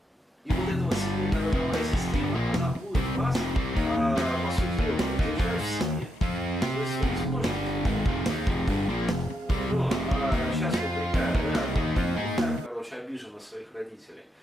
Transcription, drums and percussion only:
0.51 kick medium
0.51 open hi-hat medium
0.91 snare loud
0.91 open hi-hat medium
1.32 kick loud
1.32 open hi-hat medium
1.53 kick loud
1.73 snare loud
1.73 open hi-hat medium
1.93 kick loud
2.14 kick medium
2.14 open hi-hat soft
2.54 snare loud
2.54 open hi-hat medium
2.95 kick loud
2.95 open hi-hat medium
3.35 snare loud
3.35 open hi-hat medium
3.56 kick loud
3.77 kick medium
3.77 open hi-hat soft
4.17 snare loud
4.17 open hi-hat medium
4.27 snare soft
4.58 kick loud
4.58 open hi-hat medium
4.79 kick loud
4.99 snare loud
4.99 open hi-hat medium
5.19 kick loud
5.39 kick loud
5.39 open hi-hat medium
5.80 snare loud
5.80 open hi-hat medium
6.21 kick loud
6.21 open hi-hat medium
6.62 snare loud
6.62 open hi-hat medium
7.02 kick medium
7.02 open hi-hat soft
7.44 snare loud
7.44 open hi-hat medium
7.85 kick loud
7.85 open hi-hat medium
8.06 kick loud
8.26 snare loud
8.26 open hi-hat medium
8.47 kick loud
8.68 kick medium
8.68 open hi-hat medium
9.08 snare loud
9.08 open hi-hat medium
9.19 snare soft
9.50 kick loud
9.50 open hi-hat medium
9.91 snare loud
9.91 open hi-hat medium
10.11 kick loud
10.32 kick medium
10.32 open hi-hat soft
10.73 snare loud
10.73 open hi-hat medium
11.14 kick loud
11.14 open hi-hat medium
11.35 kick loud
11.55 snare loud
11.55 open hi-hat medium
11.76 kick medium
11.96 kick medium
11.96 open hi-hat medium
12.38 snare loud
12.38 open hi-hat medium

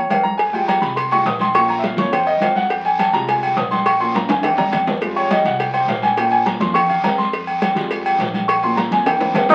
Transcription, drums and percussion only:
0.10 cowbell medium
0.10 high conga medium
0.10 low timbale medium
0.10 low agogo loud
0.25 high conga medium
0.39 cowbell loud
0.39 long guiro medium
0.54 high conga soft
0.54 low agogo medium
0.68 cowbell medium
0.68 high conga loud
0.68 low timbale medium
0.68 low agogo loud
0.68 short guiro medium
0.83 cowbell medium
0.83 short guiro medium
0.97 cowbell loud
0.97 high conga soft
0.97 low agogo medium
0.97 long guiro medium
1.12 high conga soft
1.12 low agogo loud
1.25 cowbell medium
1.25 high conga soft
1.25 low timbale medium
1.25 short guiro medium
1.40 high conga medium
1.40 low agogo medium
1.40 short guiro medium
1.54 cowbell loud
1.54 high conga soft
1.54 low agogo loud
1.54 long guiro medium
1.69 high conga soft
1.69 low agogo medium
1.83 cowbell medium
1.83 high conga medium
1.83 low timbale medium
1.83 short guiro medium
1.98 cowbell medium
1.98 high conga loud
1.98 short guiro medium
2.13 cowbell loud
2.13 high conga soft
2.13 low conga medium
2.13 low agogo loud
2.13 long guiro medium
2.27 high conga soft
2.27 low agogo medium
2.41 cowbell medium
2.41 high conga medium
2.41 low timbale medium
2.41 low agogo loud
2.41 short guiro medium
2.56 high conga medium
2.56 short guiro medium
2.70 cowbell loud
2.70 long guiro medium
2.85 high conga soft
2.85 low agogo medium
2.99 cowbell medium
2.99 high conga medium
2.99 low timbale medium
2.99 low agogo loud
2.99 short guiro medium
3.13 cowbell medium
3.13 short guiro medium
3.28 cowbell loud
3.28 high conga soft
3.28 low agogo medium
3.28 long guiro medium
3.43 high conga soft
3.43 low agogo loud
3.56 cowbell medium
3.56 high conga soft
3.56 low timbale medium
3.56 short guiro medium
3.71 high conga medium
3.71 low agogo medium
3.71 short guiro medium
3.86 cowbell loud
3.86 low agogo loud
3.86 long guiro medium
4.01 high conga soft
4.01 low agogo medium
4.15 cowbell medium
4.15 high conga loud
4.15 high timbale medium
4.15 short guiro medium
4.29 cowbell medium
4.29 high bongo medium
4.29 high conga loud
4.29 high timbale medium
4.29 short guiro medium
4.43 cowbell loud
4.43 high bongo medium
4.43 high conga soft
4.43 low conga medium
4.43 high timbale loud
4.43 low agogo loud
4.43 long guiro medium
4.58 low bongo loud
4.58 high conga medium
4.58 low agogo medium
4.68 high conga medium
4.68 low agogo loud
4.68 short guiro medium
4.73 cowbell medium
4.73 low bongo medium
4.87 low bongo medium
4.87 low conga medium
4.87 low timbale medium
4.87 short guiro medium
5.01 cowbell loud
5.01 high conga soft
5.01 long guiro medium
5.17 high conga soft
5.17 low agogo medium
5.31 cowbell medium
5.31 high conga loud
5.31 low timbale medium
5.31 low agogo loud
5.31 short guiro medium
5.45 cowbell medium
5.45 short guiro medium
5.60 cowbell loud
5.60 high conga soft
5.60 low agogo medium
5.60 long guiro medium
5.74 high conga soft
5.74 low agogo loud
5.88 cowbell medium
5.88 high conga soft
5.88 low timbale medium
5.88 short guiro medium
6.02 high conga medium
6.02 low agogo medium
6.02 short guiro medium
6.17 cowbell loud
6.17 low agogo loud
6.17 long guiro medium
6.32 high conga soft
6.32 low agogo medium
6.46 cowbell medium
6.46 high conga loud
6.46 low timbale medium
6.46 short guiro medium
6.61 cowbell medium
6.61 high conga loud
6.61 short guiro medium
6.75 cowbell loud
6.75 high conga soft
6.75 low conga medium
6.75 low agogo loud
6.75 long guiro medium
6.90 high conga soft
6.90 low conga medium
6.90 low agogo medium
7.04 cowbell medium
7.04 high conga medium
7.04 low timbale medium
7.04 low agogo loud
7.04 short guiro medium
7.19 high conga medium
7.19 short guiro medium
7.33 cowbell loud
7.33 long guiro medium
7.47 high conga soft
7.47 low agogo medium
7.62 cowbell medium
7.62 high conga loud
7.62 low timbale medium
7.62 low agogo loud
7.62 short guiro medium
7.77 cowbell medium
7.77 short guiro medium
7.91 cowbell loud
7.91 high conga soft
7.91 low agogo medium
7.91 long guiro medium
8.05 high conga soft
8.05 low agogo loud
8.19 cowbell medium
8.19 high conga soft
8.19 low timbale medium
8.19 short guiro medium
8.34 high conga medium
8.34 low agogo medium
8.34 short guiro medium
8.49 cowbell loud
8.49 low agogo loud
8.49 long guiro medium
8.63 high conga soft
8.63 low agogo medium
8.77 cowbell medium
8.77 high conga loud
8.77 low timbale medium
8.77 short guiro medium
8.92 cowbell medium
8.92 high conga loud
8.92 short guiro medium
9.06 cowbell loud
9.06 high conga soft
9.06 low conga medium
9.06 high timbale loud
9.06 low agogo loud
9.06 long guiro medium
9.20 high bongo medium
9.20 high conga soft
9.20 high timbale medium
9.20 low agogo medium
9.35 cowbell medium
9.35 high conga medium
9.35 low timbale loud
9.35 low agogo loud
9.35 short guiro medium
9.49 low bongo medium
9.49 high conga medium
9.49 low timbale loud
9.49 short guiro medium

